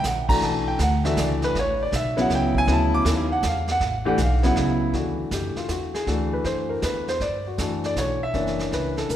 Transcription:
0.03 A#1 F#5, snare, hi-hat pedal
0.28 E3 A3 D4 F#4 A#5, kick, crash
0.41 B1 A5, brush sweep, kick, snare
0.68 G5
0.79 D2 F#5, kick, snare, hi-hat pedal
1.04 E3 A3 D4 F#4 E5, snare
1.17 C#2 D5, kick, snare, hi-hat pedal
1.42 B4, snare
1.55 A1, brush sweep, kick, snare
1.59 C#5
1.83 D5
1.92 B1 E5, kick, snare, hi-hat pedal
2.17 C#3 F#3 B3 E4, snare
2.21 F#5
2.30 C#2, kick, snare
2.35 G5
2.55 G#5, kick
2.67 D2 C#3 F#3 B3 E4, brush sweep, kick, snare
2.73 A5
2.94 D6
3.05 D#2, kick, snare, hi-hat pedal
3.28 F5
3.32 F#5
3.43 E2, kick, snare, hi-hat pedal
3.47 F5
3.68 F#5, snare
3.80 A1, brush sweep, kick, snare
4.05 E3 A3 D4 G4 F#5
4.18 B1, kick, snare, hi-hat pedal
4.23 F5
4.43 C#3 F#3 B3 E4 F#5, snare
4.56 C#2, kick, snare
4.93 D2 E3 A3 D4 F#4, brush sweep, kick, snare
5.31 F#2 G4, kick, snare, hi-hat pedal
5.56 F4, muted upright bass stroke, snare
5.68 E2 F#4, kick, snare, hi-hat pedal
5.94 G#4, snare
6.07 D2 E3 A3 D4 F#4 A4, brush sweep, kick, snare
6.33 B4
6.44 F#2 C5, kick, snare
6.70 A#4
6.82 E2 B4, kick, snare, hi-hat pedal
7.08 C5, snare
7.20 G2 D5, brush sweep, kick, snare
7.47 F#4
7.58 F#2 E3 A3 D4 F#4 A4, kick, snare, hi-hat pedal
7.84 D5, snare
7.96 B1 C#5, kick, snare, hi-hat pedal
8.23 E5
8.34 F#1 E3 A#3 C#4 D4, brush sweep, kick, snare
8.47 snare
8.59 snare
8.71 C#2 B4, kick, snare
8.97 A4, snare
9.09 A#1 A#4, hi-hat pedal

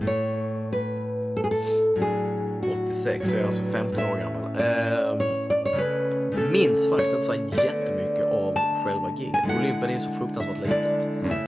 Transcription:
0.01 A2 A3
0.05 E4 C#5
0.72 B4
1.37 A4
1.44 G#4
1.51 A4
1.96 A2 F#3 D4
2.02 G#4
2.63 F#4
3.20 A2 F#3 C#5
3.26 D4 B4
3.92 A2 A3
3.96 C#4 E5
4.59 D5
5.20 C#5
5.50 D5
5.65 C#5
5.73 C#3 A3 C#4
5.78 B4
6.32 C#3 A3
6.36 C#4 A4
6.99 C#5
7.52 D3 A3 B3 E5
7.58 D5
8.56 A5
9.34 G#5
9.43 D3 G#3 E4
9.49 F#5
10.40 E5
10.65 D3 G#3 E4
10.71 D5
11.25 C#3 A3
11.29 E4 E5

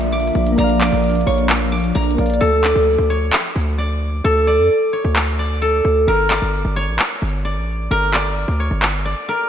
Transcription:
Already playing: A#1 F3 A#3 D4 F4 A#4 D5 E5 A#5 C#6
0.01 closed hi-hat
0.12 D6, closed hi-hat
0.20 closed hi-hat
0.27 closed hi-hat
0.35 A#1, closed hi-hat
0.47 closed hi-hat
0.52 A#3 A#4
0.58 A#1 D5 A#5, closed hi-hat
0.64 F5
0.69 closed hi-hat
0.81 D6, clap
0.92 A#1, closed hi-hat
1.04 closed hi-hat
1.10 closed hi-hat
1.15 closed hi-hat
1.21 closed hi-hat
1.27 A#1 C#5 C#6, open hi-hat
1.38 closed hi-hat
1.50 clap, closed hi-hat
1.61 closed hi-hat
1.72 D6, closed hi-hat
1.84 closed hi-hat
1.95 A#1 A#5, closed hi-hat
2.03 closed hi-hat
2.11 closed hi-hat
2.15 A#1 A#3 A#4 D5, closed hi-hat
2.21 F5
2.26 closed hi-hat
2.30 closed hi-hat
2.34 closed hi-hat
2.41 D2 A4
2.64 D5, clap
2.76 D2
2.98 D2
3.10 C#5
3.33 clap
3.56 D2
3.78 D5
4.24 D2 A4
4.47 D5
4.59 F2
4.93 C#5
5.05 D2
5.16 clap
5.39 D5
5.62 A4
5.85 D2
6.08 G1 A#4
6.30 D5, clap
6.42 G1
6.65 G1
6.76 C#5
6.88 A1
6.99 clap
7.22 G1
7.45 D5
7.56 A1
7.91 G1 A#4
8.14 D5, clap
8.48 D2
8.60 C#5
8.71 G1
8.82 clap
9.05 D5
9.29 A#4

